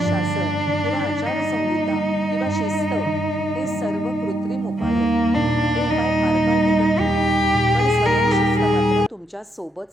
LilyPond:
<<
  \new Staff \with { instrumentName = "Cello" } { \time 4/4 \key ees \major \tempo 4 = 54 d'4 ees'2~ ees'8 r8 | bes8 d'8 ees'4 g'8. aes'16 bes'16 g'16 aes'8 | }
  \new Staff \with { instrumentName = "Harp" } { \clef bass \time 4/4 \key ees \major <g, bes>8 ees8 <g bes ees'>8 g8 g,8 ees8 <g bes ees'>8 g8 | ees,8 bes,8 <g bes ees'>8 g8 ees,8 bes,8 <g bes ees'>8 g8 | }
>>